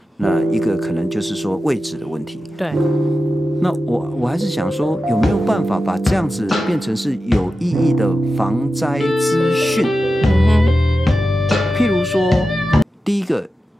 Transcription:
0.22 tine electric piano E3 E4 G4 B4
0.27 tine electric piano D5
2.71 tine electric piano D3 D4 E4 F4
2.76 tine electric piano G4 C5
4.41 tine electric piano B4
4.61 tine electric piano C5
4.83 tine electric piano D5
5.04 tine electric piano F5
5.22 tine electric piano G3 D4 F4 A4, kick, closed hi-hat
5.27 tine electric piano B4
6.07 kick, closed hi-hat
6.49 cross-stick, closed hi-hat
7.32 kick, closed hi-hat
7.71 tine electric piano C3 C4 D4
7.75 tine electric piano E4 B4
9.01 lead electric guitar A4
9.40 tine electric piano C5
9.62 tine electric piano D5
9.84 lead electric guitar G4
10.03 tine electric piano B4
10.21 fingered electric bass E1, tine electric piano B2 E3 D4 G4, kick, closed hi-hat
10.26 lead electric guitar B4, tine electric piano E5
10.68 lead electric guitar C5
11.07 fingered electric bass G1, lead electric guitar D5, kick, closed hi-hat
11.49 lead electric guitar D5, cross-stick, closed hi-hat
12.31 fingered electric bass A1, kick, closed hi-hat
12.71 fingered electric bass D2, tine electric piano D3 D4 F4 G4, kick, closed hi-hat
12.76 tine electric piano C5 D5, lead electric guitar E5

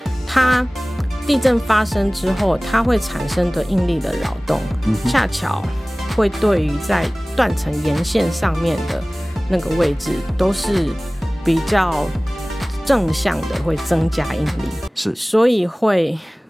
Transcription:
0.06 sub bass D2, string section D3 F3 A3 F4, supersaw synth D4 F4 A4, synth pluck A5, kick, crash
0.29 open hi-hat
0.41 sub bass D2, supersaw synth D4 F4 A4, synth pluck A5
0.52 kick, clap
0.75 sub bass D2, supersaw synth D4 F4 C5, synth pluck C6, open hi-hat
0.99 kick
1.10 sub bass D2, supersaw synth D4 F4 D5, synth pluck D6
1.22 open hi-hat
1.34 sub bass D2, supersaw synth D4 F4 A4, synth pluck A5
1.45 kick, clap
1.57 sub bass D2, supersaw synth D4 F4 D5, synth pluck D6
1.69 open hi-hat
1.92 sub bass F1, string section C3 A3, supersaw synth C4 F4 A4, synth pluck A5, kick
2.15 open hi-hat
2.27 sub bass F1, supersaw synth C4 F4 A4, synth pluck A5
2.38 kick, clap
2.62 sub bass F1, supersaw synth C4 F4 C5, synth pluck C6, open hi-hat
2.85 kick
2.96 sub bass F1, supersaw synth C4 F4 D5, synth pluck D6
3.08 open hi-hat
3.20 sub bass F1, supersaw synth C4 F4 A4, synth pluck A5
3.31 kick, clap
3.43 sub bass F1, supersaw synth C4 F4 D5, synth pluck D6
3.54 open hi-hat
3.78 sub bass G1, string section D3 G3 A#3 G4, supersaw synth D4 G4 A#4, synth pluck A#5, kick
4.01 open hi-hat
4.13 sub bass G1, supersaw synth D4 G4 A#4, synth pluck A#5
4.24 kick, clap
4.48 sub bass G1, supersaw synth D4 G4 C5, synth pluck C6, open hi-hat
4.71 kick
4.82 sub bass G1, supersaw synth D4 G4 D5, synth pluck D6
4.94 open hi-hat
5.06 sub bass G1, supersaw synth D4 G4 A#4, synth pluck A#5
5.17 kick, clap
5.29 sub bass G2, supersaw synth D4 G4 D5, synth pluck D6
5.41 open hi-hat
5.64 sub bass C2, string section E3 C4, supersaw synth E4 G4 C5, synth pluck C6, kick
5.87 open hi-hat
5.99 sub bass C2, supersaw synth E4 G4 C5, synth pluck C6
6.10 kick, clap
6.33 sub bass C2, supersaw synth E4 G4 D5, synth pluck D6, clap, open hi-hat
6.57 kick
6.68 sub bass C2, supersaw synth E4 G4 E5, synth pluck E6
6.80 open hi-hat
6.92 sub bass C2, supersaw synth E4 G4 C5, synth pluck C6
7.03 kick, clap
7.15 sub bass C2, supersaw synth E4 G4 E5, synth pluck E6
7.27 open hi-hat
7.50 sub bass D2, string section D3 F3 A3 F4, supersaw synth D4 F4 A4, synth pluck A5, kick
7.73 open hi-hat
7.85 sub bass D2, supersaw synth D4 F4 A4, synth pluck A5
7.96 kick, clap
8.20 sub bass D2, supersaw synth D4 F4 C5, synth pluck C6, open hi-hat
8.43 kick
8.55 sub bass D2, supersaw synth D4 F4 D5, synth pluck D6
8.66 open hi-hat
8.78 sub bass D2, supersaw synth D4 F4 A4, synth pluck A5
8.89 kick, clap
9.01 sub bass D2, supersaw synth D4 F4 D5, synth pluck D6
9.13 open hi-hat
9.36 sub bass F1, string section C3 A3, supersaw synth C4 F4 A4, synth pluck A5, kick
9.59 open hi-hat
9.71 sub bass F1, supersaw synth C4 F4 A4, synth pluck A5
9.82 kick, clap
10.06 sub bass F1, supersaw synth C4 F4 C5, synth pluck C6, open hi-hat
10.29 kick
10.41 sub bass F1, supersaw synth C4 F4 D5, synth pluck D6
10.52 open hi-hat
10.64 sub bass F1, supersaw synth C4 F4 A4, synth pluck A5
10.75 kick, clap
10.87 sub bass F1, supersaw synth C4 F4 D5, synth pluck D6
10.99 open hi-hat
11.22 sub bass G1, string section D3 G3 A#3 G4, supersaw synth D4 G4 A#4, synth pluck A#5, kick
11.45 open hi-hat
11.57 sub bass G1, supersaw synth D4 G4 A#4, synth pluck A#5
11.68 kick, clap
11.92 sub bass G1, supersaw synth D4 G4 C5, synth pluck C6, open hi-hat
12.15 kick
12.27 sub bass G1, supersaw synth D4 G4 D5, synth pluck D6
12.38 open hi-hat
12.50 sub bass G1, supersaw synth D4 G4 A#4, synth pluck A#5
12.61 kick, clap
12.73 sub bass G1, supersaw synth D4 G4 D5, synth pluck D6
12.85 open hi-hat
13.08 sub bass C2, string section E3 C4 G4, supersaw synth E4 G4 C5, synth pluck C6, kick
13.31 open hi-hat
13.43 sub bass C2, supersaw synth E4 G4 C5, synth pluck C6
13.54 kick, clap
13.78 sub bass C2, supersaw synth E4 G4 D5, synth pluck D6, clap, open hi-hat
14.01 kick
14.13 sub bass C2, supersaw synth E4 G4 E5, synth pluck E6
14.24 sub bass C2, supersaw synth E4 G4 D5, synth pluck D6, open hi-hat
14.47 kick, clap
14.59 sub bass C2, supersaw synth E4 G4 A#4, synth pluck A#5
14.71 open hi-hat
14.83 sub bass C2, supersaw synth E4 G4 D5, synth pluck D6

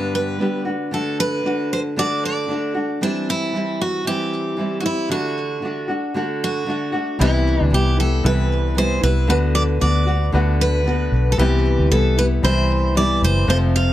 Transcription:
Already playing: nylon-string guitar G2 D3 G3 B3 D4 G4, steel-string acoustic guitar B4
0.15 steel-string acoustic guitar B4
0.39 nylon-string guitar G3 B3 D4 G4
0.65 nylon-string guitar A3 D4 F#4
0.91 nylon-string guitar D3 A3 D4 F#4, steel-string acoustic guitar A4
1.20 steel-string acoustic guitar B4
1.43 nylon-string guitar D3 A3 D4 F#4
1.73 steel-string acoustic guitar C5
1.96 nylon-string guitar D3 A3 D4 F#4, steel-string acoustic guitar D5
2.25 steel-string acoustic guitar D5
2.48 nylon-string guitar D3 A3 D4 F#4
2.75 nylon-string guitar A3 D4 F#4
3.01 nylon-string guitar E3 G3 C4 E4, steel-string acoustic guitar D4
3.30 steel-string acoustic guitar E4
3.53 nylon-string guitar E3 G3 C4 E4
3.81 steel-string acoustic guitar F#4
4.05 nylon-string guitar E3 G3 C4 E4, steel-string acoustic guitar G4
4.57 nylon-string guitar E3 G3 C4 E4
4.80 nylon-string guitar E4, steel-string acoustic guitar F#4
4.85 nylon-string guitar G3 C4, steel-string acoustic guitar E4
5.09 nylon-string guitar D3 A3 D4 F#4, steel-string acoustic guitar F#4
5.62 nylon-string guitar D3 A3 D4 F#4
5.88 nylon-string guitar A3 D4 F#4
6.14 nylon-string guitar D3 A3 D4 F#4
6.44 steel-string acoustic guitar F#4
6.66 nylon-string guitar D3 A3 D4 F#4
6.92 nylon-string guitar A3 D4 F#4
7.19 fingered electric bass C2, nylon-string guitar C3 E3 G3 B3 E4, grand piano G3 C4 E4 B4, steel-string acoustic guitar E4
7.61 fingered electric bass D2, steel-string acoustic guitar D4
7.70 fingered electric bass C2, nylon-string guitar E3 G3 B3 E4, steel-string acoustic guitar G4
7.97 nylon-string guitar G3 B3 E4, steel-string acoustic guitar A4
8.23 fingered electric bass C2, nylon-string guitar C3 E3 G3 B3 E4, grand piano G3 C4 E4 A4, steel-string acoustic guitar B4
8.75 nylon-string guitar E3 G3 B3 E4, steel-string acoustic guitar C5
9.01 fingered electric bass C2, nylon-string guitar G3 B3 E4, steel-string acoustic guitar B4
9.27 fingered electric bass D2, nylon-string guitar D3 A3 B3 F#4, grand piano A3 D4 F#4 B4, steel-string acoustic guitar B4
9.55 steel-string acoustic guitar D5
9.80 fingered electric bass D2, nylon-string guitar D3 A3 B3 F#4, steel-string acoustic guitar D5
10.06 nylon-string guitar A3 B3 F#4
10.32 fingered electric bass D2, nylon-string guitar D3 A3 B3 F#4, grand piano A3 D4 F#4 B4
10.61 steel-string acoustic guitar B4
10.84 nylon-string guitar D3 A3 B3 F#4
11.12 fingered electric bass B1
11.32 steel-string acoustic guitar A4
11.37 fingered electric bass C2, nylon-string guitar C3 E3 G3 B3 E4, grand piano G3 C4 E4 B4, steel-string acoustic guitar G4
11.79 fingered electric bass D2
11.90 fingered electric bass C2, nylon-string guitar E3 G3 B3 E4, steel-string acoustic guitar A4
12.17 nylon-string guitar G3 B3 E4, steel-string acoustic guitar B4
12.42 fingered electric bass C2, nylon-string guitar C3 E3 G3 E4, grand piano G3 C4 E4 B5, steel-string acoustic guitar C5
12.95 nylon-string guitar E3 G3 B3 E4, steel-string acoustic guitar D5
13.22 fingered electric bass F#1, steel-string acoustic guitar C5
13.47 fingered electric bass F1, nylon-string guitar F2 C3 F3 A3 C4 F4, grand piano A3 C4 F4 C5, steel-string acoustic guitar C5
13.76 steel-string acoustic guitar F5

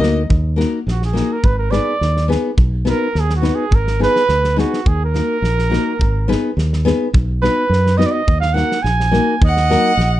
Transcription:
Already playing: trumpet A#3, violin D#5
0.00 fingered electric bass D2, nylon-string guitar A#3 D#4 F#4 A#4, snare
0.30 fingered electric bass D#2, kick
0.56 nylon-string guitar A#3 D#4 F#4 A#4, snare
0.87 fingered electric bass A#1, snare
0.91 trumpet F#4
1.02 trumpet G#4, snare
1.13 nylon-string guitar A#3 D#4 F#4 A#4, snare
1.33 trumpet A#4
1.44 fingered electric bass G#1, trumpet B4, kick
1.59 trumpet A#4
1.70 nylon-string guitar B3 D#4 G#4 B4, trumpet D5, snare
2.01 fingered electric bass D#2, snare
2.17 snare
2.28 nylon-string guitar B3 D#4 G#4 B4, snare
2.57 fingered electric bass B1, kick
2.85 nylon-string guitar B3 D#4 F#4 B4, snare
2.90 trumpet A#4
3.15 fingered electric bass D#2, snare
3.19 trumpet G#4
3.30 snare
3.36 trumpet F#4
3.41 nylon-string guitar B3 D#4 F#4 B4, snare
3.55 trumpet G#4
3.71 fingered electric bass G#1, trumpet A#4, kick
3.87 snare
3.99 nylon-string guitar B3 D#4 G#4 B4, trumpet B4, snare
4.16 snare
4.29 fingered electric bass D2, snare
4.44 snare
4.56 nylon-string guitar B3 D#4 G#4 B4, trumpet F#4, snare
4.73 snare
4.86 fingered electric bass D#2, trumpet G#4, kick
5.05 trumpet A#4
5.14 nylon-string guitar A#3 D#4 F#4 A#4, snare
5.42 fingered electric bass A#1, snare
5.59 snare
5.70 nylon-string guitar A#3 D#4 F#4 A#4, snare
5.99 fingered electric bass G#1, kick
6.28 nylon-string guitar B3 D#4 G#4 B4, snare
6.57 fingered electric bass D#2, snare
6.73 snare
6.85 nylon-string guitar B3 D#4 G#4 B4, snare
7.13 fingered electric bass B1, kick
7.41 nylon-string guitar B3 D#4 F#4 B4, trumpet B4, snare
7.69 fingered electric bass F#2, snare
7.87 snare
7.97 nylon-string guitar B3 D#4 F#4 B4, trumpet D#5, snare
8.06 trumpet D5
8.11 trumpet D#5
8.27 fingered electric bass D#2, kick
8.40 trumpet F5, snare
8.54 nylon-string guitar A#3 D#4 F#4 A#4, trumpet F#5, snare
8.72 snare
8.83 fingered electric bass A#1, trumpet G#5, snare
9.00 snare
9.11 nylon-string guitar A#3 D#4 F#4 A#4, snare
9.41 fingered electric bass D#2, trumpet D#5, kick
9.46 violin F#5
9.57 snare
9.70 nylon-string guitar F#3 A#3 D#4 F#4 A#4, snare
9.97 fingered electric bass A#1, snare

